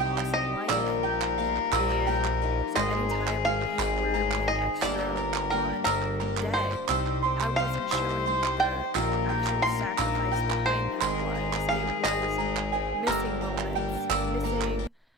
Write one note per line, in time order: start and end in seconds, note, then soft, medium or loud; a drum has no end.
0.00 0.55 C2 loud
0.00 0.65 C2 medium
0.00 0.65 C3 medium
0.00 0.34 G3 medium
0.00 0.69 G3 medium
0.00 0.35 C4 medium
0.00 0.71 C4 medium
0.00 0.69 D#4 medium
0.00 0.34 D#4 medium
0.00 0.69 G4 loud
0.00 0.33 G4 medium
0.00 0.71 C5 medium
0.00 0.33 D#5 medium
0.00 0.71 D#5 loud
0.00 0.33 F5 loud
0.00 0.69 G5 medium
0.00 0.68 D#6 medium
0.18 clap medium
0.34 0.69 C4 medium
0.34 0.69 D#4 medium
0.34 0.69 G4 medium
0.34 0.68 D#5 loud
0.34 0.69 D#5 medium
0.67 2.72 A#1 medium
0.67 1.59 A#1 medium
0.67 1.03 A#2 medium
0.67 2.72 A#2 medium
0.67 1.04 D#3 medium
0.67 1.04 F3 medium
0.67 1.43 G3 medium
0.67 1.04 A#3 medium
0.67 1.43 D#4 medium
0.67 1.03 D#4 medium
0.67 1.43 F4 medium
0.67 1.02 G4 medium
0.67 2.77 A#4 loud
0.67 1.43 A#4 medium
0.67 1.42 D5 medium
0.67 1.43 F5 loud
0.67 1.71 E6 loud
0.67 clap loud
0.67 tambourine medium
0.87 clap soft
1.03 1.37 F3 soft
1.03 1.38 A#3 medium
1.03 1.38 D#4 medium
1.03 1.38 G4 medium
1.03 2.05 G5 medium
1.21 clap medium
1.21 tambourine soft
1.38 1.73 F3 medium
1.38 1.72 A#3 medium
1.38 1.72 D#4 medium
1.38 1.72 G4 medium
1.38 2.76 F5 medium
1.38 tambourine soft
1.56 clap soft
1.72 2.62 A#1 loud
1.72 2.08 A#2 medium
1.72 2.08 D#3 medium
1.72 2.06 F3 medium
1.72 2.47 G3 medium
1.72 2.06 A#3 medium
1.72 2.46 D#4 medium
1.72 2.07 D#4 medium
1.72 2.47 F4 medium
1.72 2.07 G4 medium
1.72 2.47 A#4 medium
1.72 2.47 F5 medium
1.72 2.75 E6 loud
1.72 clap loud
1.72 tambourine loud
1.90 clap soft
1.90 tambourine soft
2.07 2.41 F3 medium
2.07 2.42 A#3 medium
2.07 2.41 D#4 medium
2.07 2.41 G4 medium
2.07 2.76 G5 medium
2.07 2.39 G5 medium
2.25 clap medium
2.42 2.75 F3 medium
2.42 2.76 A#3 medium
2.42 2.76 D#4 medium
2.42 2.76 G4 medium
2.42 2.74 D#5 medium
2.76 4.79 G#1 medium
2.76 3.66 G#1 medium
2.76 4.79 G#2 medium
2.76 3.50 G#3 medium
2.76 3.10 G#3 medium
2.76 3.50 C4 medium
2.76 3.10 C4 medium
2.76 3.50 D#4 medium
2.76 3.10 D#4 medium
2.76 4.83 G#4 loud
2.76 3.50 A#4 medium
2.76 3.09 A#4 medium
2.76 3.45 D#5 loud
2.76 3.50 D#5 medium
2.76 4.14 C6 loud
2.76 clap loud
2.76 tambourine loud
2.94 clap soft
3.10 3.45 C4 soft
3.10 3.45 D#4 medium
3.10 3.45 A#4 medium
3.10 4.13 A#5 medium
3.28 clap medium
3.28 tambourine soft
3.45 3.79 G#3 medium
3.45 3.79 C4 medium
3.45 3.79 D#4 medium
3.45 3.78 A#4 medium
3.45 4.47 F5 loud
3.45 4.47 G#5 medium
3.45 tambourine soft
3.62 clap soft
3.79 4.69 G#1 loud
3.79 4.53 G#3 medium
3.79 4.13 G#3 medium
3.79 4.53 C4 medium
3.79 4.14 C4 medium
3.79 4.53 D#4 medium
3.79 4.14 D#4 medium
3.79 4.53 A#4 medium
3.79 4.14 A#4 medium
3.79 4.53 D#5 medium
3.79 clap loud
3.79 tambourine medium
3.97 clap soft
4.14 4.48 G#3 medium
4.14 4.49 C4 medium
4.14 4.49 D#4 medium
4.14 4.48 A#4 medium
4.14 4.83 A#5 medium
4.32 clap medium
4.48 4.83 C4 medium
4.48 4.84 D#4 medium
4.48 4.83 A#4 medium
4.48 4.82 D#5 medium
4.48 4.83 G#5 medium
4.81 6.85 G1 medium
4.81 5.73 G1 loud
4.81 5.17 G2 medium
4.81 6.85 G2 medium
4.81 5.17 D3 medium
4.81 5.56 G3 medium
4.81 5.18 G3 medium
4.81 5.57 A#3 medium
4.81 5.17 A#3 medium
4.81 5.57 D4 medium
4.81 5.16 D4 medium
4.81 5.15 G4 medium
4.81 6.54 A#4 loud
4.81 5.57 A#4 medium
4.81 5.47 D5 loud
4.81 5.57 D5 loud
4.81 5.84 E6 loud
4.81 clap loud
4.81 tambourine medium
5.00 clap soft
5.00 tambourine soft
5.17 5.50 G3 medium
5.17 5.50 A#3 soft
5.17 5.51 D4 medium
5.17 5.51 G4 medium
5.17 6.19 A#5 medium
5.17 clap soft
5.17 tambourine soft
5.34 clap medium
5.34 tambourine soft
5.50 5.86 G3 medium
5.50 5.86 A#3 medium
5.50 5.86 D4 medium
5.50 5.85 G4 medium
5.50 5.83 A#4 medium
5.50 6.89 G5 medium
5.50 tambourine soft
5.84 6.76 G1 loud
5.84 6.21 G2 medium
5.84 6.21 D3 medium
5.84 6.60 G3 medium
5.84 6.19 G3 medium
5.84 6.60 A#3 medium
5.84 6.20 A#3 medium
5.84 6.60 D4 medium
5.84 6.20 D4 medium
5.84 6.21 G4 medium
5.84 6.53 A#4 medium
5.84 6.60 A#4 medium
5.84 6.60 D5 medium
5.84 6.87 E6 loud
5.84 clap loud
5.84 tambourine loud
6.03 clap soft
6.20 6.55 G3 medium
6.20 6.55 A#3 medium
6.20 6.54 D4 medium
6.20 6.54 G4 medium
6.20 6.89 A#5 medium
6.20 clap soft
6.37 clap medium
6.54 6.89 G3 soft
6.54 6.90 A#3 soft
6.54 6.89 D4 medium
6.54 6.89 G4 medium
6.54 7.60 C5 medium
6.54 tambourine soft
6.72 clap soft
6.72 tambourine soft
6.88 8.91 C2 medium
6.88 7.79 C2 medium
6.88 8.91 C3 medium
6.88 7.24 C3 medium
6.88 7.62 G3 medium
6.88 7.24 G3 medium
6.88 7.62 C4 medium
6.88 7.24 C4 medium
6.88 7.63 D#4 medium
6.88 7.23 D#4 medium
6.88 7.22 G4 medium
6.88 7.63 C5 medium
6.88 8.96 C5 loud
6.88 7.63 G5 loud
6.88 7.90 E6 loud
6.88 clap loud
6.88 tambourine medium
7.07 clap soft
7.22 7.58 C4 medium
7.22 7.58 D#4 medium
7.22 7.58 G4 medium
7.22 8.25 C6 medium
7.41 clap loud
7.41 tambourine soft
7.56 7.92 G3 medium
7.56 7.92 C4 medium
7.56 7.91 D#4 medium
7.56 7.91 G4 medium
7.56 8.56 F5 loud
7.56 8.59 G5 medium
7.56 tambourine soft
7.75 clap soft
7.92 8.82 C2 loud
7.92 8.27 C3 medium
7.92 8.66 G3 medium
7.92 8.25 G3 medium
7.92 8.66 C4 medium
7.92 8.26 C4 medium
7.92 8.66 D#4 medium
7.92 8.26 D#4 medium
7.92 8.27 G4 medium
7.92 8.66 C5 medium
7.92 8.66 G5 medium
7.92 8.93 E6 loud
7.92 clap loud
7.92 tambourine medium
8.09 clap soft
8.09 tambourine soft
8.26 8.61 G3 medium
8.26 8.61 C4 medium
8.26 8.61 D#4 medium
8.26 8.59 G4 medium
8.26 8.95 C6 medium
8.44 clap medium
8.60 8.96 C4 soft
8.60 8.95 D#4 medium
8.60 8.95 G4 medium
8.60 9.59 G5 loud
8.60 8.95 G5 medium
8.94 10.97 A#1 medium
8.94 9.85 A#1 loud
8.94 9.29 A#2 medium
8.94 10.97 A#2 medium
8.94 9.30 D#3 medium
8.94 9.30 F3 medium
8.94 9.69 G3 medium
8.94 9.29 A#3 medium
8.94 9.69 D#4 medium
8.94 9.29 D#4 medium
8.94 9.69 F4 medium
8.94 9.28 G4 medium
8.94 11.03 A#4 loud
8.94 9.69 A#4 medium
8.94 9.69 F5 loud
8.94 9.96 E6 loud
8.94 clap medium
8.94 tambourine loud
9.12 clap soft
9.29 9.62 F3 medium
9.29 9.63 A#3 soft
9.29 9.64 D#4 medium
9.29 9.64 G4 medium
9.29 10.30 G5 medium
9.46 clap medium
9.46 tambourine soft
9.62 9.98 F3 medium
9.62 9.97 A#3 medium
9.62 9.97 D#4 medium
9.62 9.97 G4 medium
9.62 11.01 F5 medium
9.62 10.62 C6 loud
9.62 tambourine soft
9.80 clap soft
9.97 10.88 A#1 loud
9.97 10.33 A#2 medium
9.97 10.33 D#3 medium
9.97 10.31 F3 medium
9.97 10.72 G3 medium
9.97 10.32 A#3 medium
9.97 10.72 D#4 medium
9.97 10.33 D#4 medium
9.97 10.72 F4 medium
9.97 10.32 G4 medium
9.97 10.72 A#4 medium
9.97 10.72 F5 medium
9.97 11.00 E6 loud
9.97 clap loud
9.97 tambourine loud
10.15 clap soft
10.15 tambourine soft
10.31 10.67 F3 medium
10.31 10.67 A#3 medium
10.31 10.66 D#4 medium
10.31 10.66 G4 medium
10.31 11.01 G5 medium
10.50 clap medium
10.66 11.01 F3 medium
10.66 11.01 A#3 soft
10.66 11.01 D#4 medium
10.66 11.01 G4 medium
10.66 11.65 C5 loud
11.01 13.03 G#1 medium
11.01 11.91 G#1 loud
11.01 13.03 G#2 medium
11.01 11.75 G#3 medium
11.01 11.36 G#3 medium
11.01 11.75 C4 medium
11.01 11.36 C4 medium
11.01 11.75 D#4 medium
11.01 11.35 D#4 medium
11.01 13.08 G#4 loud
11.01 11.75 A#4 medium
11.01 11.34 A#4 medium
11.01 11.75 D#5 loud
11.01 12.38 C6 loud
11.01 clap loud
11.01 tambourine loud
11.19 clap soft
11.35 11.70 C4 medium
11.35 11.70 D#4 medium
11.35 11.70 A#4 medium
11.35 12.37 A#5 medium
11.53 clap medium
11.53 tambourine soft
11.69 12.04 G#3 medium
11.69 12.04 C4 medium
11.69 12.04 D#4 medium
11.69 12.03 A#4 medium
11.69 12.01 F5 loud
11.69 12.71 G#5 medium
11.69 tambourine soft
11.88 clap soft
12.04 12.94 G#1 loud
12.04 12.78 G#3 medium
12.04 12.37 G#3 medium
12.04 12.78 C4 medium
12.04 12.38 C4 medium
12.04 12.78 D#4 medium
12.04 12.39 D#4 medium
12.04 12.78 A#4 medium
12.04 12.39 A#4 medium
12.04 13.03 D#5 loud
12.04 12.78 D#5 medium
12.04 clap loud
12.04 tambourine loud
12.22 clap soft
12.22 tambourine soft
12.38 12.73 G#3 medium
12.38 12.73 C4 medium
12.38 12.73 D#4 medium
12.38 12.72 A#4 medium
12.38 13.07 A#5 medium
12.57 clap medium
12.72 13.08 C4 medium
12.72 13.08 D#4 medium
12.72 13.07 A#4 medium
12.72 13.07 G#5 medium
13.07 13.97 G1 loud
13.07 14.87 G1 medium
13.07 13.42 G2 medium
13.07 14.87 G2 medium
13.07 13.42 D3 medium
13.07 13.81 G3 medium
13.07 13.42 G3 medium
13.07 13.81 A#3 medium
13.07 13.42 A#3 medium
13.07 13.81 D4 medium
13.07 13.41 D4 medium
13.07 14.78 G4 medium
13.07 14.40 A#4 medium
13.07 13.81 A#4 medium
13.07 13.41 A#4 loud
13.07 13.81 D5 medium
13.07 14.09 E6 loud
13.07 clap loud
13.07 tambourine medium
13.25 tambourine soft
13.41 13.75 G3 soft
13.41 13.75 A#3 medium
13.41 13.76 D4 medium
13.41 13.76 A#4 medium
13.41 14.43 A#5 medium
13.41 tambourine soft
13.58 clap medium
13.75 14.10 G3 medium
13.75 14.10 A#3 medium
13.75 14.09 D4 medium
13.75 14.09 A#4 medium
13.75 14.87 G5 medium
13.75 tambourine soft
13.93 tambourine soft
14.10 14.87 G1 loud
14.10 14.45 G2 medium
14.10 14.45 D3 medium
14.10 14.84 G3 medium
14.10 14.43 G3 medium
14.10 14.84 A#3 medium
14.10 14.44 A#3 medium
14.10 14.84 D4 medium
14.10 14.45 D4 medium
14.10 14.84 A#4 medium
14.10 14.45 A#4 medium
14.10 14.84 D5 loud
14.10 14.87 E6 loud
14.10 clap loud
14.10 tambourine loud
14.28 tambourine soft
14.44 14.79 G3 medium
14.44 14.79 A#3 medium
14.44 14.78 D4 medium
14.44 14.78 A#4 medium
14.44 14.87 A#5 medium
14.44 tambourine soft
14.62 clap medium
14.79 14.87 G3 medium
14.79 14.87 A#3 medium
14.79 14.87 D4 medium
14.79 14.87 A#4 medium
14.79 tambourine soft